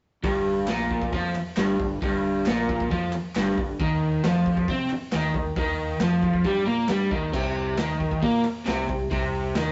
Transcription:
0.23 G1 G2, kick, open hi-hat
0.66 A#1 A#2, snare, clap, open hi-hat
0.91 kick
1.02 kick
1.13 F2 F3, kick, open hi-hat
1.34 muted fingered electric bass stroke, muted overdriven electric guitar stroke, clap
1.56 G1 G2, snare, clap, open hi-hat
1.79 G1 G2, kick
2.02 G1 G2, kick, open hi-hat
2.46 A#1 A#2, snare, clap, open hi-hat
2.69 kick
2.80 kick
2.91 F2 F3, kick, open hi-hat
3.12 muted fingered electric bass stroke, muted overdriven electric guitar stroke, clap
3.35 G1 G2, snare, clap, open hi-hat
3.57 G1 G2, kick
3.80 D#2 D#3, kick, open hi-hat
4.24 F2 F3, snare, clap, open hi-hat
4.46 kick
4.57 kick
4.68 C3 C4, kick, open hi-hat
4.90 muted fingered electric bass stroke, muted overdriven electric guitar stroke, clap
5.12 D#2 D#3, snare, clap, open hi-hat
5.34 D#2 D#3, kick
5.56 D#2 D#3, kick, open hi-hat
6.00 F2 F3, snare, clap, open hi-hat
6.23 kick
6.33 kick
6.44 G2 G3, kick, open hi-hat
6.66 A#2 A#3
6.88 G2 G3, snare, clap, open hi-hat
7.11 D#2 D#3, kick
7.33 C2 C3, kick, crash
7.78 D#2 D#3, snare, clap, open hi-hat
8.00 kick
8.11 kick
8.23 A#2 A#3, kick, open hi-hat
8.44 muted overdriven electric guitar stroke, muted fingered electric bass stroke, clap
8.66 C2 C3, snare, clap, open hi-hat
8.88 C2 C3, kick
9.11 C2 C3, kick, open hi-hat
9.55 D#2 D#3, snare, clap, open hi-hat

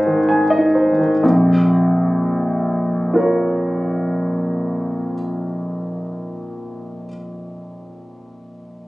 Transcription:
Already playing: G#2 D#4 C5 D#5 G#5 C6
0.07 D#3
0.29 G#5
0.50 D#5
0.58 D#4
0.75 C5
0.91 D#3
0.99 D#3
1.23 A#1 F2
3.14 F4 A#4
3.18 C#5

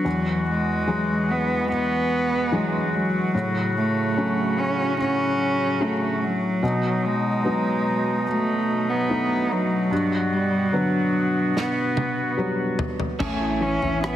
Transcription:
Already playing: F#3 F#4
0.04 E2 E3 G#3
0.50 G#3
0.87 E3 F#3 G#3
1.31 B3
1.72 B3
2.52 E3 F#3 G#3
2.95 F#3
3.32 A2 C#3 F#3 F#4
3.77 A3
4.17 F#3 A3 C#4
4.60 C#4
5.00 C#4
5.80 F#3 A3 C#4
6.24 F#3
6.62 B2 D#4
7.05 G#3
7.45 F#3 B3 D#4
8.28 A3
8.89 B3
9.10 A3 B3 D#4
9.52 F#3
9.90 G2 B3 F#4
10.33 G3
10.73 D3 F#3 B3
11.57 B3, snare
11.97 high tom
12.37 F#3 G3 B3
12.79 floor tom
13.00 floor tom
13.19 A1 A3 C#4 E4 G#4 C#5 E5 G#5, kick, floor tom, crash
13.40 E4
13.61 E3 C#4
13.82 A1 E4, floor tom
14.03 B3 C#4 E4 G#4, cross-stick

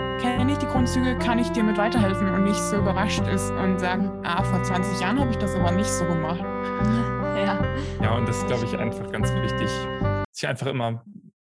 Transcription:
Already playing: B1 G3 C4
0.36 G1 G3 D4
0.76 F1 F3 C4
1.17 F3 E4
1.56 F3 F4
1.97 A1 F3 D4
2.37 F3
2.77 F1 F3 C4
3.18 G1 G3 B3
3.59 G3
3.99 G3
4.38 B1 G3 B3
4.79 G3
5.19 F1 G3 C4
5.59 G1 G3
6.00 G3
6.39 G3 B3
6.79 B1 G3
7.19 G3
7.23 D4
7.59 F1 G3 C4
8.00 G1 G3 B3
8.40 G3
8.81 G3
9.20 B1 G3 C4
9.61 G3
10.01 G1 G3 D4

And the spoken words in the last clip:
kenne ich die Grundzüge, kann ich dir mit weiterhelfen und nicht so überrascht ist und sagt, mhm. ah, vor 20 Jahren habe ich das aber nicht so gemacht. Ja, ja und das, das glaube ich, einfach ganz wichtig, sich einfach immer